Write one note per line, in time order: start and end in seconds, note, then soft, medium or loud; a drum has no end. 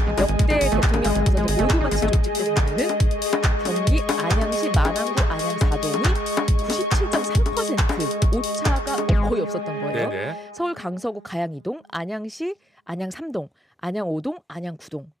0.00 9.13 G#3 medium
0.00 9.08 G#4 medium
0.00 9.09 D#5 medium
0.00 2.84 G#5 medium
0.07 0.14 A1 medium
0.07 0.11 G#3 loud
0.18 0.25 G#1 loud
0.18 0.24 G#3 loud
0.18 open hi-hat loud
0.18 high bongo medium
0.28 0.36 G#1 medium
0.28 closed hi-hat soft
0.39 0.46 G#3 loud
0.39 kick loud
0.39 closed hi-hat medium
0.50 0.58 G#1 medium
0.50 0.57 D#4 medium
0.50 closed hi-hat soft
0.50 high bongo soft
0.61 0.68 G#1 loud
0.61 open hi-hat loud
0.72 0.79 G#1 loud
0.72 0.82 A3 medium
0.72 closed hi-hat soft
0.83 kick loud
0.83 clap loud
0.83 closed hi-hat medium
0.94 1.01 G#1 medium
0.94 closed hi-hat soft
0.94 high bongo medium
1.04 1.12 G#1 loud
1.04 1.28 G#3 medium
1.04 open hi-hat loud
1.15 1.23 G#1 medium
1.15 closed hi-hat soft
1.26 1.33 F#3 medium
1.26 kick loud
1.26 closed hi-hat medium
1.26 high bongo soft
1.37 1.45 G#1 medium
1.37 1.47 G#3 medium
1.37 closed hi-hat soft
1.48 1.55 G#1 loud
1.48 open hi-hat loud
1.59 1.66 F#1 medium
1.59 1.65 A3 medium
1.59 closed hi-hat soft
1.70 1.74 A3 medium
1.70 kick loud
1.70 clap loud
1.70 closed hi-hat medium
1.70 high bongo medium
1.81 1.88 G#1 medium
1.81 1.87 D#4 medium
1.91 1.99 G#1 loud
1.91 1.95 G#3 medium
1.91 open hi-hat loud
2.02 2.10 G#1 medium
2.02 2.09 A3 medium
2.02 closed hi-hat soft
2.02 high bongo soft
2.13 kick loud
2.13 closed hi-hat medium
2.13 high bongo soft
2.24 closed hi-hat soft
2.35 open hi-hat loud
2.46 closed hi-hat soft
2.57 kick loud
2.57 clap loud
2.57 closed hi-hat medium
2.57 high bongo medium
2.68 closed hi-hat soft
2.78 9.11 C#6 medium
2.78 open hi-hat medium
2.89 closed hi-hat soft
2.89 high bongo soft
3.00 kick loud
3.00 closed hi-hat medium
3.11 closed hi-hat soft
3.22 open hi-hat loud
3.33 closed hi-hat soft
3.33 high bongo medium
3.44 kick loud
3.44 clap loud
3.44 closed hi-hat medium
3.65 open hi-hat medium
3.65 high bongo soft
3.76 closed hi-hat soft
3.87 kick loud
3.87 closed hi-hat medium
3.98 closed hi-hat soft
4.09 open hi-hat loud
4.09 high bongo medium
4.20 closed hi-hat soft
4.31 kick loud
4.31 clap loud
4.31 closed hi-hat medium
4.41 closed hi-hat soft
4.41 high bongo soft
4.52 open hi-hat medium
4.63 closed hi-hat soft
4.74 kick loud
4.74 closed hi-hat medium
4.85 closed hi-hat soft
4.85 high bongo medium
4.96 open hi-hat loud
5.07 closed hi-hat soft
5.18 kick loud
5.18 clap loud
5.18 closed hi-hat medium
5.18 high bongo soft
5.39 open hi-hat medium
5.50 closed hi-hat soft
5.61 kick loud
5.61 closed hi-hat loud
5.61 high bongo medium
5.72 closed hi-hat soft
5.83 open hi-hat loud
5.94 closed hi-hat soft
5.94 high bongo soft
6.04 kick loud
6.04 clap loud
6.04 closed hi-hat medium
6.15 closed hi-hat soft
6.26 open hi-hat medium
6.37 closed hi-hat soft
6.37 high bongo medium
6.48 kick loud
6.48 closed hi-hat loud
6.59 closed hi-hat soft
6.70 open hi-hat loud
6.70 high bongo soft
6.81 closed hi-hat soft
6.91 kick loud
6.91 clap loud
6.91 closed hi-hat loud
7.13 open hi-hat medium
7.13 high bongo medium
7.24 closed hi-hat soft
7.35 kick loud
7.35 closed hi-hat loud
7.46 closed hi-hat soft
7.46 high bongo soft
7.57 open hi-hat loud
7.68 closed hi-hat soft
7.78 kick loud
7.78 clap loud
7.78 closed hi-hat loud
7.89 closed hi-hat soft
7.89 high bongo medium
8.00 open hi-hat medium
8.11 closed hi-hat soft
8.22 kick loud
8.22 closed hi-hat loud
8.22 high bongo soft
8.33 closed hi-hat soft
8.44 open hi-hat loud
8.54 closed hi-hat soft
8.65 kick loud
8.65 clap loud
8.65 closed hi-hat medium
8.65 high bongo medium
8.76 closed hi-hat soft
8.87 open hi-hat medium
8.98 closed hi-hat soft
8.98 high bongo soft
9.09 9.29 G#1 loud
9.09 9.29 G#3 medium
9.09 10.79 G#4 medium
9.09 kick loud
9.15 10.79 D#5 medium
9.22 10.79 G#5 medium